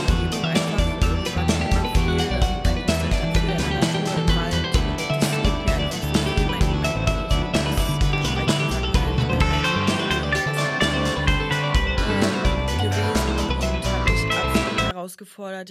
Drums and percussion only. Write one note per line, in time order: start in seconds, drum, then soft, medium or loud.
0.08 kick loud
0.08 closed hi-hat medium
0.32 closed hi-hat medium
0.55 snare loud
0.55 closed hi-hat medium
0.78 kick medium
0.78 closed hi-hat medium
1.01 kick loud
1.01 closed hi-hat medium
1.25 closed hi-hat medium
1.48 snare loud
1.48 closed hi-hat medium
1.71 kick medium
1.71 snare soft
1.71 closed hi-hat medium
1.95 kick loud
1.95 closed hi-hat medium
2.18 closed hi-hat medium
2.42 kick loud
2.42 closed hi-hat loud
2.65 kick medium
2.65 closed hi-hat medium
2.88 snare loud
2.88 closed hi-hat medium
3.11 kick medium
3.11 snare soft
3.11 closed hi-hat medium
3.34 kick loud
3.34 closed hi-hat medium
3.58 snare soft
3.58 closed hi-hat medium
3.82 snare loud
3.82 closed hi-hat medium
4.05 snare soft
4.05 closed hi-hat medium
4.28 kick loud
4.28 closed hi-hat medium
4.51 closed hi-hat medium
4.74 kick loud
4.74 closed hi-hat medium
4.98 closed hi-hat medium
5.22 snare loud
5.22 closed hi-hat medium
5.45 kick medium
5.45 closed hi-hat medium
5.68 kick loud
5.68 snare soft
5.68 closed hi-hat medium
5.91 closed hi-hat medium
6.14 snare loud
6.14 closed hi-hat medium
6.38 kick medium
6.38 closed hi-hat medium
6.61 kick loud
6.61 closed hi-hat medium
6.84 closed hi-hat medium
7.07 kick loud
7.07 closed hi-hat medium
7.31 kick medium
7.31 closed hi-hat medium
7.54 snare loud
7.54 closed hi-hat medium
7.77 kick medium
7.77 snare soft
7.77 closed hi-hat medium
8.01 kick loud
8.01 closed hi-hat medium
8.24 closed hi-hat medium
8.48 snare loud
8.48 closed hi-hat medium
8.71 closed hi-hat medium
8.94 kick loud
8.94 closed hi-hat medium
9.18 high tom medium
9.33 floor tom medium
9.40 kick loud
9.40 crash medium
9.64 closed hi-hat medium
9.87 snare loud
9.87 closed hi-hat medium
10.11 closed hi-hat medium
10.35 closed hi-hat medium
10.58 snare soft
10.58 closed hi-hat medium
10.81 snare loud
10.81 closed hi-hat medium
11.05 snare soft
11.05 closed hi-hat medium
11.28 kick loud
11.28 closed hi-hat medium
11.52 closed hi-hat medium
11.75 kick loud
11.75 closed hi-hat medium
11.98 kick medium
11.98 closed hi-hat medium
12.22 snare loud
12.22 closed hi-hat medium
12.45 kick medium
12.45 closed hi-hat medium
12.68 closed hi-hat medium
12.92 closed hi-hat medium
13.15 snare loud
13.15 closed hi-hat medium
13.38 closed hi-hat medium
13.61 closed hi-hat medium
13.84 closed hi-hat medium
14.08 kick loud
14.08 closed hi-hat medium
14.31 closed hi-hat medium
14.54 snare loud
14.54 closed hi-hat medium
14.78 closed hi-hat medium